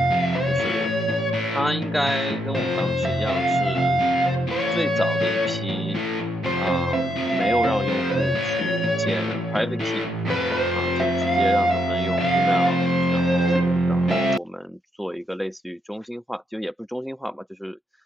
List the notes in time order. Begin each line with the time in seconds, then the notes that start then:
Already playing: F5
0.10 F2 C3 F3
0.24 E5
0.35 F2 C3 C#5
0.59 A2 E3 A3
0.84 A2 E3
1.09 A2 E3
1.33 A2 E3 A3
1.58 A2 E3
1.82 A2 E3
2.06 A2 E3 A3
2.31 A2 E3
2.55 F2 C3 F3 C5
2.79 F2 C3
3.03 F2 C3 E5
3.26 F2 C3 F3
3.30 F5
3.51 F2 C3
3.66 E5
3.75 F2 C3 F5
3.99 F2 C3 F3
4.24 F2 C3 C5
4.47 A2 E3 A3
4.51 C#5
4.72 A2 E3
4.97 A2 E3
5.21 A2 E3 A3
5.45 A2 E3
5.70 A2 E3
5.95 A2 E3 A3
6.20 A2 E3
6.44 F2 C3 F3 C5
6.68 F2 C3 C5
6.93 F2 C3 E5
7.16 F2 C3 F3
7.40 F2 C3 F5
7.63 F2 C3 C5
7.87 F2 C3 F3
8.11 F2 C3 C#5
8.35 A2 E3 A3
8.59 A2 E3
8.84 A2 E3
9.07 A2 E3 A3
9.32 A2 E3
9.55 A2 E3
9.79 A2 E3 A3
10.04 A2 E3
10.26 F2 C3 F3
10.30 B4
10.52 C5
11.00 E5
11.23 F5
11.71 E5
12.19 F2 C3 F3 F5
12.66 C5
14.08 C3 G3 C4 E5
14.34 E5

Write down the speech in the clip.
啊，就是他应该跟我们当时一样，是最早的一批，嗯，没有让用户去建 private key 啊，就直接让他们用 email，然后然后我们做一个类似于中心化，就也不是中心化吧，就是。